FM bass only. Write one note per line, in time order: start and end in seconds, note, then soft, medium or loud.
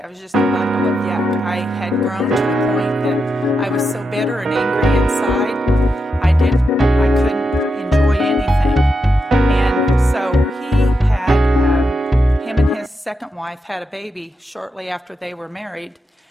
4.83 5.07 G#1 loud
5.29 5.33 G#1 soft
5.68 5.91 G#1 medium
6.13 6.17 D#2 soft
6.24 6.47 D#2 medium
6.52 6.66 B1 loud
6.80 7.27 B1 loud
7.53 7.58 C#2 soft
7.92 8.15 C#2 medium
8.37 8.41 F#1 soft
8.48 8.72 F#1 medium
8.76 8.91 C#2 loud
9.04 9.18 G1 loud
9.32 9.70 G#1 loud
9.88 10.12 B1 loud
10.34 10.43 C#2 medium
10.72 10.96 G#1 medium
11.00 11.15 G#1 loud
11.28 11.90 B1 medium
12.12 12.36 B1 medium
12.57 12.66 C#2 medium